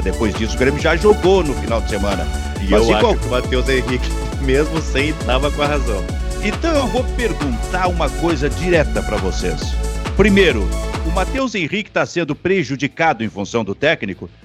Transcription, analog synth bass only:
0.02 0.11 D2 medium
0.13 0.22 D2 loud
0.24 0.33 D2 loud
0.46 0.56 D2 medium
0.57 0.67 D2 loud
0.68 0.78 D2 medium
0.90 1.00 D2 medium
1.01 1.11 D2 loud
1.12 1.22 D2 medium
1.34 1.44 D2 medium
1.45 1.55 D1 loud
1.56 1.66 D2 loud
1.78 1.88 D2 medium
1.89 1.99 D2 loud
2.01 2.10 D2 medium
2.23 2.32 D2 medium
2.34 2.43 D2 loud
2.45 2.54 D2 medium
2.67 2.76 A1 medium
2.78 2.87 A1 loud
2.89 2.98 A1 medium
3.11 3.20 A1 medium
3.22 3.31 A2 loud
3.33 3.42 A1 loud
3.55 3.64 A1 medium
3.66 3.75 A1 loud
3.77 3.86 A1 loud
3.99 4.08 A1 medium
4.10 4.19 A1 loud
4.21 4.30 A1 medium
4.43 4.53 A1 medium
4.54 4.64 A1 loud
4.65 4.75 A1 medium
4.87 4.97 A1 medium
4.98 5.08 A2 loud
5.09 5.19 A1 medium
5.31 5.41 A1 medium
5.42 5.52 A1 loud
5.54 5.63 A1 medium
5.75 5.85 A1 medium
5.87 5.96 A1 loud
5.98 6.07 A1 medium
6.20 6.29 F#1 medium
6.31 6.40 F#1 loud
6.42 6.51 F#1 medium
6.64 6.73 F#1 medium
6.75 6.84 F#2 loud
6.86 6.95 F#1 loud
7.08 7.17 F#1 medium
7.19 7.28 F#1 loud
7.30 7.39 F#1 loud
7.52 7.61 F#1 medium
7.63 7.72 F#1 loud
7.74 7.83 F#1 medium
7.96 8.05 F#1 medium
8.07 8.17 F#1 loud
8.18 8.28 F#1 medium
8.40 8.50 F#1 medium
8.51 8.61 F#2 loud
8.62 8.72 F#1 loud
8.84 8.94 F#1 medium
8.95 9.05 F#1 loud
9.06 9.16 F#1 loud
9.28 9.38 F#1 medium
9.40 9.49 F#1 loud
9.51 9.60 F#1 loud
9.73 9.82 A1 medium
9.84 9.93 A1 loud
9.95 10.04 A1 medium
10.17 10.26 A1 medium
10.28 10.37 A2 loud
10.39 10.48 A1 loud
10.61 10.70 A1 medium
10.72 10.81 A1 loud
10.83 10.92 A1 loud
11.05 11.14 A1 medium
11.16 11.25 A1 loud
11.27 11.36 A1 medium

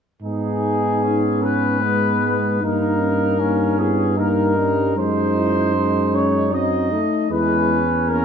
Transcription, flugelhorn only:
0.22 1.05 D#4 soft
1.04 1.84 C#4 soft
1.82 2.62 B3 soft
2.62 3.41 D#4 soft
3.40 4.16 C#4 soft
4.17 4.94 D#4 soft
4.97 7.00 D#4 soft
7.31 8.24 C#4 soft

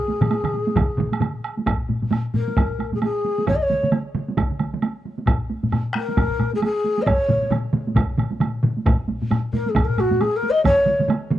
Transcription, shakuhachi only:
0.00 1.22 G#4 medium
2.35 2.90 A#4 medium
2.94 3.02 G#4 medium
3.03 3.45 G#4 medium
3.48 3.56 C#5 medium
3.55 3.63 D#5 medium
3.62 3.93 C#5 medium
5.97 6.50 A#4 medium
6.55 6.62 G#4 medium
6.64 7.03 G#4 medium
7.02 7.08 D#5 medium
7.06 7.52 C#5 medium
9.53 9.71 A#4 medium
9.69 9.86 G#4 medium
9.84 10.01 A#4 medium
9.99 10.22 F#4 medium
10.21 10.37 G#4 medium
10.36 10.51 A#4 medium
10.50 10.64 D#5 medium
10.64 11.06 C#5 medium

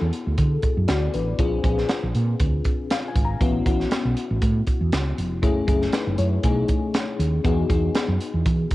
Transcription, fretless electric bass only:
0.01 0.10 E2 medium
0.27 0.35 D2 medium
0.38 0.57 D3 medium
0.77 0.86 F#2 medium
0.89 1.07 D2 medium
1.14 1.33 A1 medium
1.39 1.58 A#1 medium
1.64 1.83 A#1 medium
2.03 2.12 A#1 medium
2.15 2.33 A#2 medium
2.40 2.59 D2 medium
3.16 3.34 G#1 medium
3.41 3.60 A1 medium
3.66 3.85 A1 medium
4.05 4.14 B1 medium
4.31 4.39 A1 medium
4.42 4.61 A2 medium
4.81 4.89 E2 medium
4.92 5.11 C#2 medium
5.18 5.43 F1 medium
5.43 5.62 F#1 medium
5.68 5.87 F#1 medium
6.07 6.15 F#1 medium
6.18 6.37 F#2 medium
6.44 6.62 B1 medium
7.19 7.38 D#2 medium
7.45 7.63 E2 medium
7.70 7.89 E2 medium
8.08 8.17 F#2 medium
8.34 8.42 E2 medium
8.46 8.64 E3 medium

